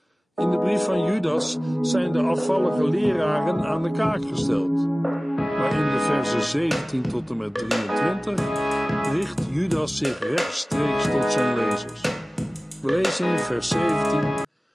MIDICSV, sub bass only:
0, 0, Header, 1, 2, 480
1, 0, Start_track
1, 0, Key_signature, 5, "minor"
1, 0, Tempo, 666667
1, 274, Time_signature, 4, 2, 24, 8
1, 10402, End_track
2, 0, Start_track
2, 0, Title_t, "Sub bass"
2, 0, Program_c, 0, 38
2, 4114, Note_on_c, 0, 32, 107
2, 4431, Note_off_c, 0, 32, 0
2, 4481, Note_on_c, 0, 34, 85
2, 4786, Note_off_c, 0, 34, 0
2, 4834, Note_on_c, 0, 32, 91
2, 5042, Note_off_c, 0, 32, 0
2, 5074, Note_on_c, 0, 32, 106
2, 5391, Note_off_c, 0, 32, 0
2, 5442, Note_on_c, 0, 35, 96
2, 5539, Note_off_c, 0, 35, 0
2, 5794, Note_on_c, 0, 35, 94
2, 6002, Note_off_c, 0, 35, 0
2, 6034, Note_on_c, 0, 37, 115
2, 6351, Note_off_c, 0, 37, 0
2, 6403, Note_on_c, 0, 37, 90
2, 6754, Note_on_c, 0, 35, 94
2, 6765, Note_off_c, 0, 37, 0
2, 6994, Note_on_c, 0, 37, 106
2, 7005, Note_off_c, 0, 35, 0
2, 7202, Note_off_c, 0, 37, 0
2, 7716, Note_on_c, 0, 37, 96
2, 7954, Note_on_c, 0, 32, 109
2, 7965, Note_off_c, 0, 37, 0
2, 8272, Note_off_c, 0, 32, 0
2, 8322, Note_on_c, 0, 34, 82
2, 8626, Note_off_c, 0, 34, 0
2, 8674, Note_on_c, 0, 32, 91
2, 8882, Note_off_c, 0, 32, 0
2, 8915, Note_on_c, 0, 32, 101
2, 9232, Note_off_c, 0, 32, 0
2, 9282, Note_on_c, 0, 35, 94
2, 9379, Note_off_c, 0, 35, 0
2, 9635, Note_on_c, 0, 35, 93
2, 9842, Note_off_c, 0, 35, 0
2, 9875, Note_on_c, 0, 37, 112
2, 10192, Note_off_c, 0, 37, 0
2, 10244, Note_on_c, 0, 37, 92
2, 10402, Note_off_c, 0, 37, 0
2, 10402, End_track
0, 0, End_of_file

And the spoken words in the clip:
In de brief van Judas zijn de afvallige leraren aan de kaak gesteld. Maar in de versen 17 tot en met 23 richt Judas zich rechtstreeks tot zijn lezers. We lezen in vers 17: